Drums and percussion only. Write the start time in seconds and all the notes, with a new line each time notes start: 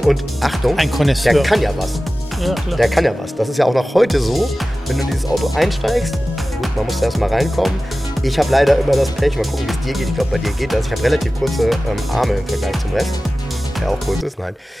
0.03 kick, closed hi-hat, shaker
0.16 closed hi-hat, shaker
0.28 closed hi-hat, open hi-hat
0.42 closed hi-hat, shaker
0.54 kick, snare, clap, closed hi-hat, shaker
0.68 shaker
0.79 closed hi-hat, open hi-hat
0.92 snare, closed hi-hat, shaker
1.05 kick, closed hi-hat, shaker
1.18 snare, shaker
1.29 closed hi-hat, open hi-hat, low conga
1.43 snare, shaker
1.56 kick, snare, clap, closed hi-hat, shaker
1.69 closed hi-hat, shaker
1.81 closed hi-hat, open hi-hat
1.95 closed hi-hat, low conga, shaker
2.06 kick, closed hi-hat, open hi-hat, shaker
2.20 closed hi-hat, shaker
2.32 kick, clap, open hi-hat
2.46 closed hi-hat, low conga, shaker
2.57 kick, snare, clap, closed hi-hat, shaker
2.71 closed hi-hat, shaker
2.82 closed hi-hat, open hi-hat
2.96 closed hi-hat, shaker
4.10 kick, closed hi-hat, crash, shaker
4.23 closed hi-hat
4.35 closed hi-hat, open hi-hat, shaker
4.49 closed hi-hat, shaker
4.61 kick, snare, clap, closed hi-hat, shaker
4.74 closed hi-hat
4.86 closed hi-hat, open hi-hat, shaker
4.99 snare, closed hi-hat, shaker
5.11 kick, closed hi-hat, shaker
5.25 snare, closed hi-hat
5.37 closed hi-hat, open hi-hat, shaker
5.51 snare, closed hi-hat, shaker
5.62 kick, snare, clap, closed hi-hat, low conga, shaker
5.76 closed hi-hat
5.88 cross-stick, closed hi-hat, open hi-hat, shaker
6.01 closed hi-hat, low conga, shaker
6.13 kick, closed hi-hat, open hi-hat, shaker
6.27 closed hi-hat, low conga
6.38 kick, clap, closed hi-hat, open hi-hat, shaker
6.52 closed hi-hat, shaker
6.64 kick, snare, clap, closed hi-hat, shaker
6.78 closed hi-hat
6.89 closed hi-hat, open hi-hat, shaker
7.03 closed hi-hat, shaker
7.15 kick, closed hi-hat, shaker
7.28 closed hi-hat
7.40 closed hi-hat, open hi-hat, low conga, shaker
7.54 closed hi-hat, shaker
7.66 kick, snare, clap, closed hi-hat, shaker
7.79 closed hi-hat
7.91 cross-stick, closed hi-hat, open hi-hat, shaker
8.04 snare, shaker
8.17 kick, closed hi-hat, shaker
8.30 closed hi-hat
8.42 closed hi-hat, open hi-hat, shaker
8.55 closed hi-hat, shaker
8.67 kick, snare, clap, closed hi-hat, shaker
8.81 closed hi-hat
8.93 closed hi-hat, open hi-hat, shaker
9.06 snare, closed hi-hat, shaker
9.18 kick, closed hi-hat, shaker
9.31 snare, closed hi-hat
9.44 closed hi-hat, open hi-hat, shaker
9.57 snare, closed hi-hat, shaker
9.69 kick, snare, clap, closed hi-hat, low conga, shaker
9.82 closed hi-hat
9.95 cross-stick, closed hi-hat, open hi-hat, shaker
10.08 closed hi-hat, low conga, shaker
10.20 kick, closed hi-hat, open hi-hat, shaker
10.34 closed hi-hat, low conga
10.45 kick, clap, closed hi-hat, open hi-hat, shaker
10.59 closed hi-hat, shaker
10.70 kick, snare, clap, closed hi-hat, shaker
10.84 closed hi-hat
10.96 closed hi-hat, open hi-hat, shaker
11.10 closed hi-hat, shaker
11.21 kick, closed hi-hat, shaker
11.35 closed hi-hat
11.47 cross-stick, closed hi-hat, open hi-hat, low conga, shaker
11.61 closed hi-hat, shaker
11.72 kick, snare, clap, closed hi-hat, low conga, shaker
11.86 closed hi-hat
11.98 cross-stick, closed hi-hat, open hi-hat, shaker
12.12 snare, closed hi-hat, shaker
12.23 kick, closed hi-hat, ride, shaker
12.37 closed hi-hat
12.48 closed hi-hat, open hi-hat, ride, shaker
12.63 closed hi-hat, shaker
12.74 kick, snare, clap, closed hi-hat, ride, shaker
12.88 closed hi-hat
12.99 closed hi-hat, open hi-hat, ride, shaker
13.12 snare, closed hi-hat, shaker
13.25 kick, closed hi-hat, ride, shaker
13.38 snare, closed hi-hat
13.51 closed hi-hat, open hi-hat, ride, shaker
13.64 snare, closed hi-hat, shaker
13.76 kick, snare, clap, closed hi-hat, ride, low conga, shaker
13.89 closed hi-hat
14.01 cross-stick, closed hi-hat, open hi-hat, ride, shaker
14.15 closed hi-hat, low conga, shaker